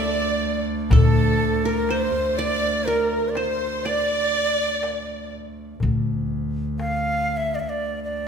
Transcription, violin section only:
0, 0, Header, 1, 2, 480
1, 0, Start_track
1, 0, Tempo, 981997
1, 443, Time_signature, 10, 3, 24, 8
1, 4045, End_track
2, 0, Start_track
2, 0, Title_t, "Violin section"
2, 0, Program_c, 0, 48
2, 0, Note_on_c, 0, 74, 88
2, 308, Note_off_c, 0, 74, 0
2, 443, Note_on_c, 0, 69, 77
2, 783, Note_off_c, 0, 69, 0
2, 807, Note_on_c, 0, 70, 65
2, 919, Note_on_c, 0, 72, 71
2, 925, Note_off_c, 0, 70, 0
2, 1155, Note_on_c, 0, 74, 83
2, 1161, Note_off_c, 0, 72, 0
2, 1399, Note_off_c, 0, 74, 0
2, 1402, Note_on_c, 0, 70, 67
2, 1641, Note_on_c, 0, 72, 77
2, 1642, Note_off_c, 0, 70, 0
2, 1865, Note_off_c, 0, 72, 0
2, 1881, Note_on_c, 0, 74, 93
2, 2602, Note_off_c, 0, 74, 0
2, 4045, End_track
0, 0, End_of_file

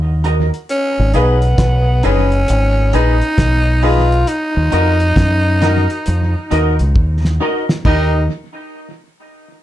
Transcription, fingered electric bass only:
0, 0, Header, 1, 2, 480
1, 0, Start_track
1, 0, Key_signature, -6, "minor"
1, 0, Tempo, 894988
1, 371, Time_signature, 4, 2, 24, 8
1, 5162, End_track
2, 0, Start_track
2, 0, Title_t, "Fingered electric bass"
2, 0, Program_c, 0, 33
2, 0, Note_on_c, 0, 39, 102
2, 268, Note_off_c, 0, 39, 0
2, 532, Note_on_c, 0, 32, 109
2, 611, Note_off_c, 0, 32, 0
2, 618, Note_on_c, 0, 35, 96
2, 843, Note_off_c, 0, 35, 0
2, 850, Note_on_c, 0, 35, 106
2, 1079, Note_off_c, 0, 35, 0
2, 1103, Note_on_c, 0, 30, 92
2, 1326, Note_off_c, 0, 30, 0
2, 1339, Note_on_c, 0, 32, 99
2, 1564, Note_off_c, 0, 32, 0
2, 1578, Note_on_c, 0, 34, 83
2, 1720, Note_off_c, 0, 34, 0
2, 1816, Note_on_c, 0, 35, 95
2, 2272, Note_off_c, 0, 35, 0
2, 2450, Note_on_c, 0, 39, 99
2, 2530, Note_off_c, 0, 39, 0
2, 2538, Note_on_c, 0, 41, 86
2, 2763, Note_off_c, 0, 41, 0
2, 2771, Note_on_c, 0, 42, 102
2, 3145, Note_off_c, 0, 42, 0
2, 3260, Note_on_c, 0, 41, 99
2, 3401, Note_off_c, 0, 41, 0
2, 3497, Note_on_c, 0, 39, 93
2, 3639, Note_off_c, 0, 39, 0
2, 3650, Note_on_c, 0, 37, 93
2, 3730, Note_off_c, 0, 37, 0
2, 3734, Note_on_c, 0, 39, 93
2, 3961, Note_off_c, 0, 39, 0
2, 4213, Note_on_c, 0, 39, 90
2, 4435, Note_off_c, 0, 39, 0
2, 5162, End_track
0, 0, End_of_file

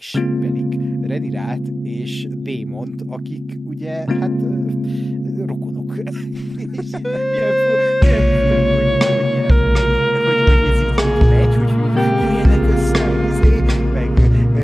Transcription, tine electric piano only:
0, 0, Header, 1, 2, 480
1, 0, Start_track
1, 0, Key_signature, -5, "minor"
1, 0, Tempo, 983607
1, 76, Time_signature, 4, 2, 24, 8
1, 7135, End_track
2, 0, Start_track
2, 0, Title_t, "Tine electric piano"
2, 0, Program_c, 0, 4
2, 70, Note_on_c, 0, 49, 69
2, 73, Note_on_c, 0, 56, 62
2, 77, Note_on_c, 0, 58, 62
2, 80, Note_on_c, 0, 60, 64
2, 85, Note_on_c, 0, 65, 76
2, 164, Control_c, 0, 64, 127
2, 1973, Note_off_c, 0, 49, 0
2, 1975, Note_off_c, 0, 56, 0
2, 1977, Note_off_c, 0, 58, 0
2, 1978, Note_off_c, 0, 60, 0
2, 1980, Note_off_c, 0, 65, 0
2, 1989, Note_on_c, 0, 49, 70
2, 1993, Note_on_c, 0, 56, 64
2, 1997, Note_on_c, 0, 58, 64
2, 2000, Note_on_c, 0, 60, 67
2, 2004, Note_on_c, 0, 65, 76
2, 3893, Note_off_c, 0, 49, 0
2, 3895, Note_off_c, 0, 56, 0
2, 3897, Note_off_c, 0, 58, 0
2, 3898, Note_off_c, 0, 60, 0
2, 3900, Note_off_c, 0, 65, 0
2, 3912, Note_on_c, 0, 49, 71
2, 3913, Note_on_c, 0, 56, 67
2, 3914, Note_on_c, 0, 58, 66
2, 3917, Note_on_c, 0, 48, 66
2, 3919, Note_on_c, 0, 65, 77
2, 3922, Control_c, 0, 64, 0
2, 4006, Control_c, 0, 64, 127
2, 4081, Note_off_c, 0, 49, 0
2, 4082, Note_off_c, 0, 56, 0
2, 4082, Note_off_c, 0, 58, 0
2, 4084, Note_off_c, 0, 48, 0
2, 4084, Note_off_c, 0, 65, 0
2, 4152, Note_on_c, 0, 49, 69
2, 4153, Note_on_c, 0, 56, 62
2, 4155, Note_on_c, 0, 58, 65
2, 4157, Note_on_c, 0, 48, 65
2, 4159, Note_on_c, 0, 65, 74
2, 4823, Note_off_c, 0, 49, 0
2, 4824, Note_off_c, 0, 56, 0
2, 4825, Note_off_c, 0, 58, 0
2, 4826, Note_off_c, 0, 48, 0
2, 4827, Note_off_c, 0, 65, 0
2, 5833, Note_on_c, 0, 49, 74
2, 5834, Note_on_c, 0, 56, 69
2, 5836, Note_on_c, 0, 58, 65
2, 5840, Note_on_c, 0, 60, 67
2, 5840, Note_on_c, 0, 70, 79
2, 6002, Note_off_c, 0, 49, 0
2, 6002, Note_off_c, 0, 56, 0
2, 6003, Note_off_c, 0, 58, 0
2, 6005, Note_off_c, 0, 60, 0
2, 6005, Note_off_c, 0, 70, 0
2, 6071, Note_on_c, 0, 49, 74
2, 6073, Note_on_c, 0, 56, 62
2, 6075, Note_on_c, 0, 58, 62
2, 6078, Note_on_c, 0, 60, 62
2, 6079, Note_on_c, 0, 67, 62
2, 6109, Note_off_c, 0, 67, 0
2, 6111, Note_on_c, 0, 68, 82
2, 6743, Note_off_c, 0, 49, 0
2, 6744, Note_off_c, 0, 56, 0
2, 6745, Note_off_c, 0, 58, 0
2, 6746, Note_off_c, 0, 60, 0
2, 6763, Note_off_c, 0, 68, 0
2, 7135, End_track
0, 0, End_of_file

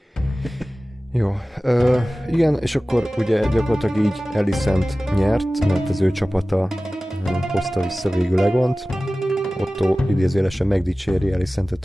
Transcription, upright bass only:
0, 0, Header, 1, 2, 480
1, 0, Start_track
1, 0, Tempo, 1092896
1, 72, Time_signature, 10, 3, 24, 8
1, 5200, End_track
2, 0, Start_track
2, 0, Title_t, "Upright bass"
2, 0, Program_c, 0, 32
2, 72, Note_on_c, 0, 36, 102
2, 631, Note_off_c, 0, 36, 0
2, 789, Note_on_c, 0, 36, 90
2, 1349, Note_off_c, 0, 36, 0
2, 1508, Note_on_c, 0, 36, 85
2, 1881, Note_off_c, 0, 36, 0
2, 1987, Note_on_c, 0, 36, 100
2, 2360, Note_off_c, 0, 36, 0
2, 2467, Note_on_c, 0, 43, 105
2, 3027, Note_off_c, 0, 43, 0
2, 3189, Note_on_c, 0, 48, 85
2, 3748, Note_off_c, 0, 48, 0
2, 3910, Note_on_c, 0, 48, 86
2, 4282, Note_off_c, 0, 48, 0
2, 4386, Note_on_c, 0, 48, 98
2, 4573, Note_off_c, 0, 48, 0
2, 4629, Note_on_c, 0, 36, 91
2, 4815, Note_off_c, 0, 36, 0
2, 4868, Note_on_c, 0, 36, 90
2, 5200, Note_off_c, 0, 36, 0
2, 5200, End_track
0, 0, End_of_file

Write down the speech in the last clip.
Jó, ö, igen, és akkor ugye gyakorlatilag így Elisent nyert, mert az ő csapata ö, hozta vissza végül Egont. Otto idézőjelesen megdicséri Elisentet,